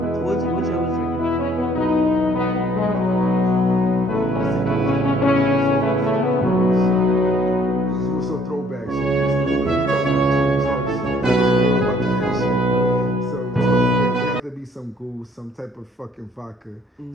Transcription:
Already playing: tuba E2
0.00 trombone section B2 G#3, french horn section G#3, trumpet section E4 B4
0.21 french horn section B3
0.41 french horn section B3
0.59 trombone section B2 G#3, french horn section B3, trumpet section E4 B4
1.17 trombone section B2 G#3, french horn section E4, trumpet section E4 B4
1.39 french horn section C#4
1.58 french horn section B3
1.75 tuba B1, trombone section B2 B3, french horn section D#4, trumpet section D#4 B4
2.34 trombone section B2 B3, french horn section B3, trumpet section D#4 B4
2.55 french horn section B3
2.75 french horn section G#3
2.92 trombone section B2 B3, french horn section F#3, trumpet section D#4 B4
4.06 tuba A1, trombone section C#3 B3, french horn section A3, trumpet section E4 B4
4.35 french horn section C#4
4.64 trombone section C#3 B3, french horn section A3, trumpet section E4 B4
4.84 french horn section C#4
5.03 french horn section C#4
5.21 trombone section C#3 B3, french horn section C#4, trumpet section E4 B4
5.81 trombone section C#3 B3, french horn section A3, trumpet section E4 B4
6.02 french horn section A3
6.21 french horn section B3
6.41 tuba B1, trombone section B2 B3, timpani B2, french horn section F#3, trumpet section D#4 B4
8.85 tuba C#2, trombone section C#3, french horn section C#4, trumpet section C#5
9.46 tuba C#2, trombone section C#3, french horn section C#4, trumpet section C#5
9.64 tuba E2, trombone section E3, french horn section E4, trumpet section E5
9.84 tuba C#2, trombone section C#3, french horn section C#4, trumpet section C#5
10.04 tuba C#2, trombone section C#3, french horn section C#4, trumpet section C#5
10.63 tuba C#2, trombone section C#3, french horn section C#4, trumpet section C#5
10.83 tuba A1, trombone section A2, french horn section A3, trumpet section A4
11.03 tuba C#2, trombone section C#3, french horn section C#4, trumpet section C#5
11.22 tuba B1, trombone section B2, french horn section B3, trumpet section B4
11.80 tuba G#1, trombone section G#2, french horn section G#3, trumpet section G#4
11.99 tuba B1, trombone section B2, french horn section B3, trumpet section B4
12.19 tuba G#1, trombone section G#2, french horn section G#3, trumpet section G#4
12.39 tuba B1, trombone section B2, french horn section B3, trumpet section B4
13.55 tuba B1, trombone section B2, timpani B2, french horn section B3, trumpet section B4
14.14 trombone section B2, french horn section B3, trumpet section B4
14.33 trombone section D#3, french horn section D#4, trumpet section D#5

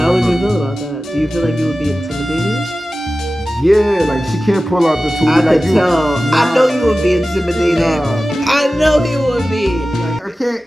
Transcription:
Already playing: vibraphone F4, violin F#5
0.22 tine electric piano A#1, vibraphone C4, closed hi-hat
0.49 tine electric piano A2, vibraphone D4, closed hi-hat
0.76 vibraphone D4, closed hi-hat
1.03 vibraphone F#4, violin D5, closed hi-hat
1.17 tine electric piano A#1
1.31 vibraphone D4, violin D5, closed hi-hat
1.43 tine electric piano A#2
1.57 vibraphone C4, closed hi-hat
1.71 tine electric piano A#1
1.84 tine electric piano F#2, vibraphone C4, closed hi-hat
2.11 tine electric piano A#1, vibraphone D4, violin F5, closed hi-hat
2.38 tine electric piano A#2, vibraphone D4, closed hi-hat
2.65 vibraphone F4, closed hi-hat
2.92 vibraphone D4, violin G5, closed hi-hat
3.06 tine electric piano D2
3.19 vibraphone A#4, closed hi-hat
3.46 vibraphone F4, violin A#5, closed hi-hat
3.73 vibraphone F4, violin A5, closed hi-hat
3.99 tine electric piano A#1, vibraphone C4, closed hi-hat
4.27 tine electric piano A2, vibraphone D4, closed hi-hat
4.53 vibraphone D4, closed hi-hat
4.80 vibraphone F#4, violin F#5, closed hi-hat
4.95 tine electric piano A#1
5.08 vibraphone D4, closed hi-hat
5.22 tine electric piano A#2
5.35 vibraphone C4, closed hi-hat
5.49 tine electric piano A#1
5.61 tine electric piano F#2, vibraphone C4, violin F#5, closed hi-hat
5.88 tine electric piano A#1, vibraphone D4, violin F5, closed hi-hat
6.16 tine electric piano A#2, vibraphone D4, closed hi-hat
6.43 vibraphone F4, closed hi-hat
6.69 vibraphone D4, violin D5, closed hi-hat
6.83 tine electric piano D2
6.97 vibraphone A#4, closed hi-hat
7.23 vibraphone F4, violin F5, closed hi-hat
7.50 vibraphone F4, violin F5, closed hi-hat
7.77 tine electric piano A#1, vibraphone C4, violin D5, kick, closed hi-hat
8.03 tine electric piano A2, vibraphone D4, violin D5, closed hi-hat
8.30 vibraphone D4, violin A4, snare, closed hi-hat
8.58 vibraphone F#4, violin C5, closed hi-hat
8.72 tine electric piano A#1
8.84 vibraphone D4, violin C5, kick, closed hi-hat
8.99 tine electric piano A#2
9.13 vibraphone C4, closed hi-hat
9.26 tine electric piano A#1
9.39 tine electric piano F#2, vibraphone C4, violin A4, closed hi-hat
9.65 tine electric piano A#1, vibraphone D4, violin A#4, kick, closed hi-hat
9.93 tine electric piano A#2, vibraphone D4, snare

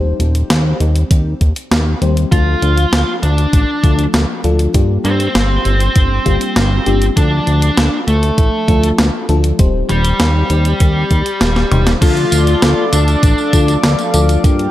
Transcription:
Already playing: analog synth bass D#1, fm electric piano G3 C4 D#4 G4 C5
0.20 analog synth bass D#1, closed hi-hat
0.35 closed hi-hat
0.50 analog synth bass D#2, snare, closed hi-hat
0.80 analog synth bass D#2, closed hi-hat
0.96 closed hi-hat
1.11 analog synth bass D#2, kick, closed hi-hat
1.41 analog synth bass D#2, kick, closed hi-hat
1.56 closed hi-hat
1.71 analog synth bass D#2, snare, closed hi-hat
2.02 analog synth bass D#2, fm electric piano G3 C4 D#4 G4 C5, closed hi-hat
2.17 closed hi-hat
2.32 analog synth bass D2, fm electric piano F3 A3 D4 F4 A4, lead electric guitar F4, kick, closed hi-hat
2.62 analog synth bass D2, closed hi-hat
2.77 closed hi-hat
2.92 analog synth bass D2, snare, closed hi-hat
3.23 analog synth bass D2, lead electric guitar D4, closed hi-hat
3.38 closed hi-hat
3.53 analog synth bass A1, kick, closed hi-hat
3.83 analog synth bass D2, fm electric piano F3 A3 D4 F4 A4, kick, closed hi-hat
3.99 closed hi-hat
4.14 analog synth bass D2, snare, closed hi-hat
4.44 analog synth bass D2, fm electric piano F3 A3 D4 F4 A4, closed hi-hat
4.59 closed hi-hat
4.74 analog synth bass G2, fm electric piano G3 A#3 D4 F4 G4, kick, closed hi-hat
5.05 analog synth bass G2, lead electric guitar C4, closed hi-hat
5.20 closed hi-hat
5.35 analog synth bass G1, snare, closed hi-hat
5.65 analog synth bass G1, closed hi-hat
5.80 closed hi-hat
5.96 analog synth bass G1, kick, closed hi-hat
6.26 analog synth bass G1, fm electric piano G3 A#3 D4 F4 G4, kick, closed hi-hat
6.41 closed hi-hat
6.56 analog synth bass G1, snare, closed hi-hat
6.86 analog synth bass G1, fm electric piano G3 A#3 D4 F4 G4, closed hi-hat
7.02 closed hi-hat
7.17 analog synth bass D2, fm electric piano F3 A3 D4 F4 A4, lead electric guitar D4, kick, closed hi-hat
7.47 analog synth bass D2, closed hi-hat
7.62 closed hi-hat
7.77 analog synth bass D2, snare, closed hi-hat
8.08 analog synth bass D2, lead electric guitar A3, closed hi-hat
8.23 closed hi-hat
8.38 analog synth bass A1, kick, closed hi-hat
8.68 analog synth bass D2, fm electric piano F3 A3 D4 F4 A4, kick, closed hi-hat
8.83 closed hi-hat
8.98 analog synth bass D2, snare, closed hi-hat
9.29 analog synth bass D2, fm electric piano F3 A3 D4 F4 A4, closed hi-hat
9.44 closed hi-hat
9.59 analog synth bass D#1, fm electric piano G3 C4 D#4 G4 C5, kick, closed hi-hat
9.89 analog synth bass D#1, lead electric guitar G3, closed hi-hat
10.05 closed hi-hat
10.20 analog synth bass D#2, snare, closed hi-hat
10.50 analog synth bass D#2, closed hi-hat
10.65 closed hi-hat
10.80 analog synth bass D#2, kick, closed hi-hat
11.11 analog synth bass D#2, kick, closed hi-hat
11.26 closed hi-hat
11.41 analog synth bass D#1, snare, closed hi-hat
11.56 snare
11.71 analog synth bass D#1, fm electric piano G3 C4 D#4 G4 C5, closed hi-hat, mid tom
11.87 snare, closed hi-hat
12.02 analog synth bass D2, fm electric piano F3 A3 D4 F4 A4, lead electric guitar F4, analog synth pad A4 D5 F5 D6, kick, closed hi-hat, crash, tambourine
12.17 closed hi-hat
12.32 analog synth bass D2, closed hi-hat, tambourine
12.47 closed hi-hat, tambourine
12.62 analog synth bass D2, snare, closed hi-hat, tambourine
12.92 analog synth bass D2, lead electric guitar D4, closed hi-hat, tambourine
13.08 closed hi-hat, tambourine
13.23 analog synth bass A1, kick, closed hi-hat, tambourine
13.38 tambourine
13.53 analog synth bass D2, fm electric piano F3 A3 D4 F4 A4, kick, closed hi-hat, tambourine
13.68 closed hi-hat, tambourine
13.83 analog synth bass D2, snare, closed hi-hat, tambourine
13.99 closed hi-hat, tambourine
14.14 analog synth bass D2, fm electric piano F3 A3 D4 F4 A4, closed hi-hat, tambourine
14.29 closed hi-hat, tambourine
14.44 analog synth bass G2, fm electric piano G3 A#3 D4 F4 G4, analog synth pad A#4 G5 D6, kick, closed hi-hat, tambourine
14.59 closed hi-hat

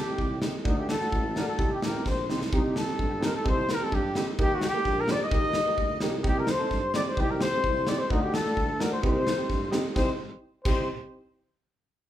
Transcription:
Already playing: accordion G4
0.00 cornet G4
0.07 upright piano C4 D#4 G4
0.18 tuba C2, kick
0.42 upright piano C4 D#4 G4, snare
0.64 tuba D2, upright piano A3 D4 F#4, cornet D#4, accordion D#4, kick
0.78 cornet G4, accordion G4
0.89 cornet A4, accordion A4, snare
1.00 upright piano A3 D4 F#4, snare
1.12 tuba A1, kick
1.36 upright piano A3 D4 F#4, cornet A#4, snare
1.48 cornet A4, accordion A4
1.58 tuba C2, upright piano C4 D#4 G4, kick
1.71 cornet G4, accordion G4
1.82 tuba A1, cornet A#4, snare
1.95 upright piano C4 D#4 G4
2.06 tuba A#1, accordion C5, cornet C5, kick, snare
2.29 tuba C2, upright piano C4 D#4 G4, snare
2.42 snare
2.53 tuba C2, upright piano C4 D#4 G4, cornet D#4, accordion D#4, kick
2.65 cornet G4
2.76 cornet A4, accordion A4, snare
2.86 upright piano C4 D#4 G4, snare
2.99 tuba G2, accordion A4, kick
3.08 accordion G4
3.13 accordion A4
3.20 upright piano C4 D#4 G4, snare
3.24 accordion A#4, cornet A#4
3.35 accordion A4, cornet A4
3.44 tuba C2, upright piano C4 D#4 G4, accordion C5, kick
3.49 cornet C5
3.69 accordion A#4, cornet A#4, snare
3.80 upright piano C4 D#4 G4, accordion A4, cornet A4
3.92 tuba G2, accordion G4, cornet G4, kick
4.15 upright piano C4 D#4 G4, snare
4.39 tuba D#2, upright piano A#3 D#4 G4, accordion G4, cornet G4, kick
4.54 cornet F#4
4.61 accordion G4, snare
4.67 cornet G4
4.74 upright piano A#3 D#4 G4
4.85 tuba A#1, kick, snare
4.98 accordion A#4, cornet A#4
5.08 upright piano A#3 D#4 G4, accordion C5 D5, cornet D5, snare
5.15 accordion D5
5.21 accordion D#5, cornet D#5
5.31 tuba D#2, upright piano A#3 D#4 G4, kick
5.53 snare
5.66 upright piano A#3 D#4 G4
5.78 tuba D2, kick
6.00 tuba C2, upright piano A#3 D#4 G4, snare
6.23 tuba C2, upright piano C4 D#4 G4, accordion G4, kick
6.27 cornet G4
6.38 accordion A#4, cornet A#4
6.47 accordion C5, cornet C5, snare
6.59 upright piano C4 D#4 A4
6.71 tuba G2, kick, snare
6.94 upright piano C4 D#4 G4, accordion D5, cornet D5, snare
7.05 cornet D5
7.09 cornet C5
7.17 tuba C2, upright piano C4 D#4 G4, accordion G4, cornet G4, kick
7.30 cornet A#4
7.41 accordion C5, cornet C5, snare
7.54 upright piano C4 D#4 G4
7.64 tuba C2, kick
7.87 upright piano C4 D#4 G4, cornet D5, accordion D5, snare
7.99 cornet C5, accordion C5
8.10 tuba D2, upright piano A3 D4 F#4, cornet D#4, accordion D#4, kick
8.22 cornet G4, accordion G4
8.34 cornet A4, accordion A4, snare
8.45 upright piano A3 D4 F#4, snare
8.57 tuba D2, kick
8.79 upright piano A3 D4 F#4, cornet A#4, accordion A#4, snare
8.91 cornet C5, accordion C5
9.02 tuba C2, upright piano C4 D#4 G4, cornet C5, accordion C5, kick
9.11 accordion A#4
9.18 accordion C5
9.27 snare
9.37 upright piano C4 D#4 G4
9.49 tuba G2, kick, snare
9.71 upright piano C4 D#4 G4, snare
9.95 tuba C2, upright piano C4 D#4 G4, cornet C5, accordion C5, kick, snare
10.63 tuba C2, upright piano C4 D#4 G4, cornet C5, accordion C5, kick, crash

